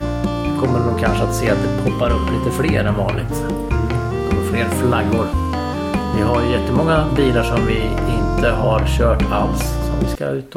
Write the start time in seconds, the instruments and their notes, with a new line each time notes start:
Already playing: upright bass A#1, trombone F3, tenor saxophone D4
0.04 grand piano F3 F4, high conga
0.24 trombone F3, tenor saxophone D4, high bongo, high conga
0.45 upright bass F2, grand piano D3 D4, high conga, claves
0.65 trombone A3, tenor saxophone F4, high bongo, high conga
0.86 grand piano A3 A4, high conga
1.06 upright bass A1, trombone A3, tenor saxophone F4, high bongo, low bongo, high conga, claves
1.27 grand piano C4 C5
1.47 grand piano C3 C4, trombone G3, tenor saxophone D4, high bongo, high conga
1.67 high bongo, high conga
1.87 trombone D#3, grand piano G3 G4, tenor saxophone C4, high bongo, high conga, claves
2.07 upright bass D2, trombone F#3, tenor saxophone C4, high conga
2.28 grand piano C3 C4, high bongo, high conga
2.48 grand piano F#3 F#4, high bongo, high conga
2.68 upright bass G1, high bongo, low bongo, high conga, claves
2.88 grand piano A#2 A#3, high bongo, high conga
3.09 high bongo, high conga, claves
3.29 trombone D3, grand piano D3 D4, tenor saxophone A#3, high conga
3.50 high bongo, high conga
3.70 upright bass D2, grand piano A#2 A#3, trombone A3, tenor saxophone F4, high conga, claves
3.90 trombone A3, tenor saxophone F4, high bongo, high conga
4.11 grand piano F3 F4, trombone A#3, tenor saxophone G4, high conga
4.31 upright bass F2, high bongo, low bongo, high conga, claves
4.51 trombone A3, grand piano C4 C5, tenor saxophone F4, high conga
4.72 grand piano C3 C4, trombone G3, tenor saxophone D#4, high bongo, high conga
4.92 high bongo, high conga
5.12 trombone F3, grand piano F3 F4, tenor saxophone D4, high bongo, high conga, claves
5.32 upright bass E2, trombone D#3, tenor saxophone C4, high conga
5.53 trombone D3, grand piano D3 D4, tenor saxophone B3, high bongo, high conga
5.73 trombone F#3, grand piano G#3 G#4, tenor saxophone D4, high bongo, high conga
5.94 upright bass D#2, trombone D3, tenor saxophone B3, high bongo, low bongo, high conga, claves
6.14 grand piano D#3 D#4, high bongo, high conga
6.34 trombone F3, tenor saxophone D4, high bongo, high conga, claves
6.55 grand piano G3 G4, high conga
6.75 trombone F3, tenor saxophone D4, high bongo, high conga
6.96 upright bass A#1, grand piano D#3 D#4, high conga, claves
7.16 trombone A#3, tenor saxophone F4, high bongo, high conga
7.36 grand piano A#3 A#4, high conga
7.57 upright bass F1, trombone A#3, tenor saxophone G4, high bongo, low bongo, high conga, claves
7.77 trombone A3, grand piano D#4 D#5, tenor saxophone F4
7.98 grand piano D#3 D#4, high bongo, high conga
8.18 high bongo, high conga
8.38 grand piano C4 C5, high bongo, high conga, claves
8.59 upright bass C2, high conga
8.79 grand piano D#3 D#4, high bongo, high conga
8.99 grand piano A3 A4, high bongo, high conga
9.20 upright bass A#1, trombone D#3, tenor saxophone C4, high bongo, low bongo, high conga, claves
9.40 grand piano D3 D4, high bongo, high conga
9.60 trombone F3, tenor saxophone D4, high bongo, high conga, claves
9.81 grand piano F3 F4, high conga
10.01 trombone F3, tenor saxophone D4, high bongo, high conga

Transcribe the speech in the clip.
kommer nog kanske att se att det poppar upp lite fler än vanligt. Det kommer fler flaggor. Vi har ju jättemånga bilar som vi inte har kört alls som vi ska ut